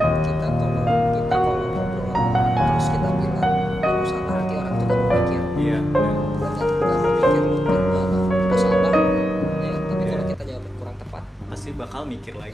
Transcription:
0.00 2.55 D#2 medium
0.00 0.89 D#5 medium
0.47 1.17 A#2 soft
0.87 1.58 A#3 soft
0.87 1.32 F5 medium
1.31 2.01 F#4 soft
1.31 2.17 F#5 medium
1.75 2.43 F#3 soft
2.15 2.85 A#2 soft
2.15 2.37 A#5 medium
2.35 2.58 F#5 medium
2.57 5.08 D#2 medium
2.57 3.43 G#5 medium
3.01 3.70 F#3 soft
3.43 4.12 A#3 soft
3.43 3.86 F#5 medium
3.83 4.53 F#4 soft
3.83 4.89 D#5 medium
4.29 4.95 F#3 soft
4.71 5.13 A#2 soft
4.90 5.11 B4 medium
5.10 7.66 F2 medium
5.10 5.96 D5 medium
5.56 6.24 D3 soft
5.95 6.67 G#3 soft
5.95 6.61 C5 medium
6.42 6.80 G#4 medium
6.61 6.83 A#4 medium
6.81 7.53 F3 soft
6.81 7.04 G#4 medium
7.04 7.26 A#4 medium
7.23 7.69 D3 soft
7.23 7.68 C5 medium
7.66 10.34 F#2 medium
7.66 8.31 A#4 medium
8.11 8.79 F#3 soft
8.30 8.53 C#5 medium
8.51 9.24 A#3 soft
8.51 8.74 B4 medium
8.71 8.95 C#5 medium
8.93 9.71 D#4 medium
8.93 10.34 D#5 medium
9.42 10.21 D#3 soft
9.91 10.34 F#3 soft

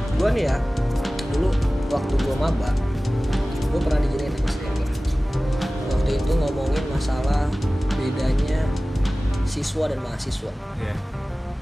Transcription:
0.00 0.21 C4 medium
0.00 0.21 D4 medium
0.00 0.21 F4 medium
0.00 0.22 A4 medium
0.10 0.33 A1 medium
0.20 closed hi-hat medium
0.39 closed hi-hat medium
0.48 0.64 A#1 loud
0.48 kick medium
0.48 closed hi-hat medium
0.77 0.92 A#2 loud
0.77 1.44 C4 medium
0.77 1.45 D4 medium
0.77 1.45 F4 medium
0.77 1.45 A#4 medium
0.77 kick medium
0.77 closed hi-hat medium
0.96 closed hi-hat medium
1.04 snare loud
1.04 clap medium
1.04 closed hi-hat medium
1.34 1.49 A#1 medium
1.34 kick medium
1.34 closed hi-hat medium
1.53 1.61 A1 medium
1.53 snare medium
1.53 closed hi-hat medium
1.62 1.78 A#1 loud
1.62 2.50 C4 medium
1.62 1.71 C#4 medium
1.62 2.50 F4 medium
1.62 2.50 A4 medium
1.62 kick loud
1.62 closed hi-hat medium
1.70 2.53 D4 medium
1.91 closed hi-hat medium
2.09 2.18 A1 medium
2.09 kick medium
2.09 closed hi-hat medium
2.19 2.27 A1 medium
2.19 snare loud
2.19 clap loud
2.19 closed hi-hat medium
2.38 2.62 A1 medium
2.48 closed hi-hat medium
2.67 kick medium
2.67 closed hi-hat medium
2.77 2.92 A#1 loud
2.77 closed hi-hat medium
3.05 3.21 A#2 loud
3.05 3.63 C4 medium
3.05 3.61 D4 medium
3.05 3.63 F4 medium
3.05 3.15 G4 medium
3.05 closed hi-hat medium
3.13 3.66 A4 medium
3.24 kick medium
3.24 closed hi-hat medium
3.32 snare loud
3.32 clap medium
3.32 closed hi-hat medium
3.62 3.78 C2 medium
3.62 4.56 D4 medium
3.62 4.56 D#4 medium
3.62 4.56 G4 medium
3.62 4.56 A#4 loud
3.62 kick medium
3.62 closed hi-hat medium
3.81 3.89 B1 medium
3.81 snare medium
3.81 closed hi-hat medium
3.91 4.06 C2 loud
3.91 kick loud
3.91 closed hi-hat medium
4.19 closed hi-hat medium
4.38 4.46 A#1 medium
4.38 kick medium
4.38 closed hi-hat medium
4.47 4.56 A#1 medium
4.47 snare loud
4.47 clap medium
4.47 closed hi-hat medium
4.67 4.90 A#1 medium
4.76 closed hi-hat medium
4.95 closed hi-hat medium
5.05 5.20 C2 medium
5.05 kick medium
5.05 closed hi-hat medium
5.33 5.49 C3 medium
5.33 5.63 D4 medium
5.33 5.63 D#4 medium
5.33 5.63 G4 medium
5.33 5.43 B4 medium
5.33 kick medium
5.33 closed hi-hat medium
5.42 5.66 C5 medium
5.52 closed hi-hat medium
5.61 5.81 A4 medium
5.61 5.81 F5 medium
5.61 snare loud
5.61 clap medium
5.61 closed hi-hat medium
5.82 5.91 G4 medium
5.82 5.91 D#5 medium
5.91 6.07 C2 medium
5.91 6.09 D#4 medium
5.91 6.09 C5 medium
5.91 kick medium
5.91 closed hi-hat medium
6.10 6.18 E1 medium
6.10 6.37 D4 medium
6.10 6.37 A#4 medium
6.10 snare medium
6.10 closed hi-hat medium
6.19 6.35 F1 loud
6.19 7.06 C4 medium
6.19 7.07 D#4 medium
6.19 7.07 G4 medium
6.19 6.29 G#4 medium
6.19 kick loud
6.19 closed hi-hat medium
6.27 7.10 A4 medium
6.48 closed hi-hat medium
6.66 6.75 A1 medium
6.66 kick medium
6.66 closed hi-hat medium
6.76 6.85 A1 medium
6.76 snare loud
6.76 clap loud
6.76 closed hi-hat medium
6.96 7.19 A1 medium
7.05 closed hi-hat medium
7.24 kick loud
7.24 closed hi-hat medium
7.34 7.49 C2 loud
7.34 closed hi-hat medium
7.53 snare medium
7.62 7.78 F2 loud
7.62 8.30 C4 medium
7.62 8.30 D#4 medium
7.62 8.30 G4 medium
7.62 8.31 A4 medium
7.62 closed hi-hat medium
7.81 kick medium
7.81 closed hi-hat medium
7.90 snare loud
7.90 clap medium
7.90 closed hi-hat medium
8.19 8.35 F1 medium
8.19 kick medium
8.19 closed hi-hat medium
8.39 8.47 A1 medium
8.39 snare medium
8.39 closed hi-hat medium
8.48 8.64 A#1 loud
8.48 9.35 C4 medium
8.48 9.35 D4 medium
8.48 9.36 F4 medium
8.48 8.57 G#4 medium
8.48 kick loud
8.48 closed hi-hat medium
8.56 9.39 A4 medium
8.76 closed hi-hat medium
8.96 9.04 A1 medium
8.96 kick medium
8.96 closed hi-hat medium
9.05 9.13 A1 soft
9.05 snare loud
9.05 clap medium
9.05 closed hi-hat medium
9.24 9.47 A1 medium
9.34 closed hi-hat medium

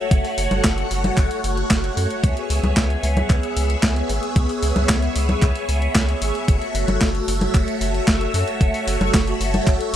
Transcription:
0.00 2.20 A3 medium
0.00 2.20 F#4 medium
0.00 6.45 C#5 medium
0.11 0.21 F#1 loud
0.11 2.22 F#5 medium
0.11 kick loud
0.11 closed hi-hat loud
0.25 open hi-hat medium
0.38 0.48 F#1 medium
0.38 open hi-hat loud
0.51 0.61 F#1 loud
0.51 closed hi-hat soft
0.51 high conga medium
0.64 0.84 F#1 loud
0.64 kick loud
0.64 snare loud
0.64 clap loud
0.64 closed hi-hat medium
0.78 closed hi-hat soft
0.91 1.10 F#1 loud
0.91 open hi-hat loud
1.04 closed hi-hat soft
1.04 high conga medium
1.17 1.27 F#1 medium
1.17 kick loud
1.17 clap medium
1.17 closed hi-hat medium
1.31 closed hi-hat soft
1.44 1.63 F#1 medium
1.44 open hi-hat loud
1.57 closed hi-hat soft
1.70 1.90 F#1 loud
1.70 kick loud
1.70 snare loud
1.70 clap medium
1.70 closed hi-hat loud
1.84 closed hi-hat soft
1.97 2.07 F#2 medium
1.97 open hi-hat loud
2.10 closed hi-hat soft
2.24 2.33 C#2 medium
2.24 6.44 B3 medium
2.24 6.44 G#4 medium
2.24 9.95 E5 medium
2.24 kick loud
2.24 closed hi-hat medium
2.37 closed hi-hat soft
2.50 2.60 C#2 medium
2.50 open hi-hat loud
2.63 2.73 C#2 loud
2.63 closed hi-hat soft
2.63 high conga medium
2.77 2.96 C#2 loud
2.77 kick loud
2.77 snare loud
2.77 clap medium
2.77 closed hi-hat medium
2.90 closed hi-hat soft
3.03 3.23 C#2 loud
3.03 open hi-hat loud
3.17 closed hi-hat soft
3.17 high conga medium
3.30 3.40 C#2 medium
3.30 kick loud
3.30 clap medium
3.30 closed hi-hat medium
3.43 closed hi-hat soft
3.57 3.76 C#2 medium
3.57 open hi-hat loud
3.70 closed hi-hat soft
3.83 4.02 C#2 loud
3.83 kick loud
3.83 snare loud
3.83 clap medium
3.83 closed hi-hat medium
3.96 closed hi-hat soft
4.10 4.19 G#1 medium
4.10 open hi-hat loud
4.23 closed hi-hat soft
4.36 4.46 C#2 loud
4.36 kick loud
4.36 closed hi-hat medium
4.49 open hi-hat medium
4.63 4.72 C#2 loud
4.63 open hi-hat loud
4.76 4.86 C#2 loud
4.76 closed hi-hat soft
4.76 high conga medium
4.89 5.09 C#2 loud
4.89 kick loud
4.89 snare loud
4.89 clap medium
4.89 closed hi-hat medium
5.02 closed hi-hat soft
5.16 5.35 C#2 loud
5.16 open hi-hat loud
5.29 closed hi-hat soft
5.29 high conga medium
5.42 5.52 C#2 medium
5.42 kick loud
5.42 clap soft
5.42 closed hi-hat medium
5.56 closed hi-hat soft
5.69 5.88 C#2 medium
5.69 open hi-hat loud
5.82 closed hi-hat soft
5.95 6.15 C#2 loud
5.95 kick loud
5.95 snare loud
5.95 clap medium
5.95 closed hi-hat medium
6.09 closed hi-hat soft
6.22 6.32 G#1 medium
6.22 open hi-hat loud
6.35 closed hi-hat soft
6.48 6.58 F#1 medium
6.48 9.95 A3 medium
6.48 9.95 F#4 medium
6.48 9.95 C#5 medium
6.48 kick loud
6.48 closed hi-hat medium
6.62 closed hi-hat soft
6.75 6.85 F#1 loud
6.75 open hi-hat loud
6.88 6.98 F#1 loud
6.88 closed hi-hat soft
6.88 high conga medium
7.01 7.21 F#1 loud
7.01 kick loud
7.01 snare loud
7.01 clap medium
7.01 closed hi-hat medium
7.15 closed hi-hat soft
7.28 7.47 F#1 loud
7.28 open hi-hat loud
7.41 closed hi-hat soft
7.41 high conga medium
7.54 7.64 F#1 medium
7.54 kick loud
7.54 clap soft
7.54 closed hi-hat medium
7.68 closed hi-hat soft
7.81 8.00 F#1 medium
7.81 open hi-hat loud
7.94 closed hi-hat soft
8.08 8.27 F#1 loud
8.08 kick loud
8.08 snare loud
8.08 clap medium
8.08 closed hi-hat medium
8.21 closed hi-hat soft
8.34 8.44 F#2 medium
8.34 open hi-hat loud
8.48 closed hi-hat soft
8.61 8.71 F#1 medium
8.61 kick loud
8.61 closed hi-hat medium
8.74 open hi-hat medium
8.87 8.97 F#1 medium
8.87 open hi-hat loud
9.01 9.10 F#1 loud
9.01 closed hi-hat soft
9.01 high conga medium
9.14 9.33 F#1 loud
9.14 kick loud
9.14 snare loud
9.14 clap medium
9.14 closed hi-hat medium
9.28 closed hi-hat soft
9.40 9.60 F#1 loud
9.40 open hi-hat loud
9.54 closed hi-hat soft
9.54 high conga medium
9.67 9.77 F#1 medium
9.67 kick loud
9.67 clap medium
9.67 closed hi-hat medium
9.81 closed hi-hat soft

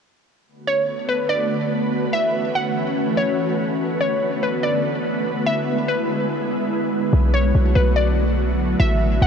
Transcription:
0.47 2.12 D3 medium
0.47 2.12 A3 medium
0.47 2.12 B3 medium
0.47 5.43 F#4 medium
0.47 3.77 B4 medium
0.67 1.06 C#5 medium
1.09 1.29 B4 medium
1.29 1.69 D5 medium
2.13 3.78 E3 medium
2.13 3.78 A3 medium
2.13 3.78 C#4 medium
2.13 2.52 E5 loud
2.55 3.14 F#5 medium
3.17 3.76 C#5 medium
3.80 7.10 D3 medium
3.80 5.45 A3 medium
3.80 7.10 B3 medium
3.80 7.10 B4 medium
4.01 4.40 C#5 medium
4.43 4.62 B4 medium
4.63 5.02 D5 medium
5.46 7.12 G#3 medium
5.46 7.12 E4 medium
5.46 5.86 E5 loud
5.88 7.09 B4 medium
7.13 7.53 B1 loud
7.13 8.78 D3 medium
7.13 9.26 F#3 medium
7.13 9.26 A3 medium
7.13 9.26 B3 medium
7.13 8.78 F#4 medium
7.34 7.73 C#5 medium
7.55 7.75 B1 loud
7.75 8.76 B1 loud
7.75 7.95 B4 medium
7.96 8.35 D5 medium
8.80 9.20 A1 loud
8.80 9.26 C#3 medium
8.80 9.26 E4 medium
8.80 9.19 E5 loud
9.22 9.26 A1 loud
9.22 9.26 F#5 medium

